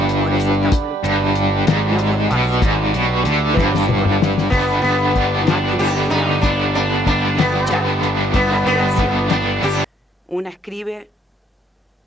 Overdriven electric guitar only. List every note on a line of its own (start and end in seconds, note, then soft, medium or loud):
0.00 0.71 G2 loud
1.03 1.66 G2 medium
1.67 2.29 G#2 loud
2.30 2.61 B2 loud
2.62 2.93 G#2 medium
2.93 3.24 B2 loud
3.25 3.56 D3 medium
3.56 4.50 G2 loud
4.51 5.49 G2 medium
4.51 5.13 D3 medium
4.51 5.15 G3 medium
4.51 5.15 B3 medium
4.51 5.16 D4 medium
5.15 5.47 D3 medium
5.15 5.48 G3 medium
5.15 5.47 B3 medium
5.15 5.46 D4 medium
5.47 6.41 G2 medium
5.47 5.77 D3 medium
5.47 5.78 G3 medium
5.47 5.79 B3 medium
5.47 5.79 D4 medium
5.78 6.41 D3 medium
5.78 6.42 G3 medium
5.78 6.43 B3 medium
5.78 6.43 D4 medium
6.41 7.39 G2 medium
6.41 7.04 D3 medium
6.41 7.06 G3 medium
6.41 7.06 B3 medium
6.41 7.07 D4 medium
7.05 7.38 D3 medium
7.05 7.38 G3 medium
7.05 7.38 B3 medium
7.05 7.37 D4 medium
7.37 8.33 G2 medium
7.37 7.68 D3 medium
7.37 7.69 G3 medium
7.37 7.70 B3 medium
7.37 7.71 D4 medium
7.69 8.33 D3 medium
7.69 8.34 G3 medium
7.69 8.34 B3 medium
7.69 8.35 D4 medium
8.33 9.30 G2 medium
8.33 8.96 D3 medium
8.33 8.98 G3 medium
8.33 8.98 B3 medium
8.33 8.99 D4 medium
8.97 9.29 D3 medium
8.97 9.29 G3 medium
8.97 9.28 B3 medium
8.97 9.28 D4 medium
9.29 9.85 G2 medium
9.29 9.60 D3 medium
9.29 9.61 G3 medium
9.29 9.61 B3 medium
9.29 9.63 D4 medium
9.61 9.85 D3 medium
9.61 9.85 G3 medium
9.61 9.85 B3 medium
9.61 9.85 D4 medium